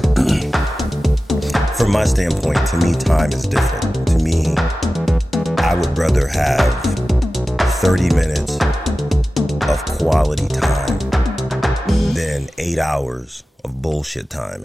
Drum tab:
CC |----------------|----------------|----------------|----------------|
HH |xxxxxxxxxxxxxxxx|xxxxxxxxxxxxxxxx|xxxxxxxxxxxxxxxx|xxxxxxxxxxxxxxxx|
CP |----x-------x---|----x-------x---|----x-------x---|----x-------x---|
T1 |------o---o-----|------o--o----o-|------o---o-----|------o--o----o-|
BD |o---o---o---o---|o---o---o---o---|o---o---o---o---|o---o---o---o---|

CC |----------------|--------------x-|----------------|
HH |xxxxxxxxxxxxxxxx|xxxxxxxxxxxxxx--|----------------|
CP |----x-------x---|----x---x--xx---|----------------|
T1 |------o---o-----|------o--o------|----------------|
BD |o---o---o---o---|o---o---o---o-o-|----------------|